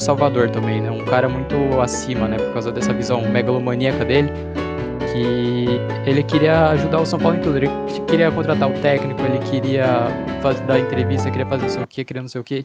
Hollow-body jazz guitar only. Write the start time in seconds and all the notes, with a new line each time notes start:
Already playing: F#4
0.57 A4
0.63 G#4
1.00 C#5
1.07 B4
1.72 A4
1.94 A4
2.38 B4
2.82 C#5
4.15 A4
4.58 C#5
5.25 B4
5.90 A4
6.32 C#5
6.98 C5
7.66 G#4
8.09 B4
8.97 A4
9.19 G#4
9.41 F#4
9.86 E4
10.09 A4
10.51 C5
10.73 B4
11.19 A4
11.62 G4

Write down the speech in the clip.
salvador também, né? Um cara muito acima, né? Por causa dessa visão megalomaníaca dele, que ele queria ajudar o São Paulo em tudo. Ele queria contratar o técnico, ele queria dar entrevista, queria fazer não sei o que, queria não sei o que.